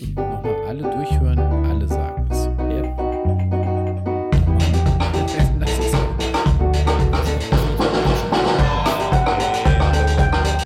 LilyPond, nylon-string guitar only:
\new Staff \with { instrumentName = "Nylon-string guitar" } { \time 4/4 \key g \major \tempo 4 = 112 r16 <b d' g'>16 r16 <b d' a'>8 r16 <b d' g'>8 r8 <b d' g'>16 <b d' e'>8 r16 <b d' g'>8 | r16 <b dis' fis'>16 r16 <b dis' fis'>8 r16 <b dis' fis'>8 r8 <b dis' fis'>16 <b dis' fis'>8 r16 <b dis' fis'>8 | r16 <b e' g'>16 r16 <b e' g'>8 r16 <b e' g'>8 r8 <b e' a'>16 <b e' a'>8 r16 <b e' a'>8 | r16 <a d' fis'>16 r16 <a d' fis'>8 r16 <a d' a'>8 r8 <a d' fis'>16 <a d' fis'>8 r16 <a d' fis'>8 |
r8 <b d' g'>16 <b d' g'>8 r16 <b d' g'>8 r8 <b d' a'>8 r8 <b d' g'>8 | }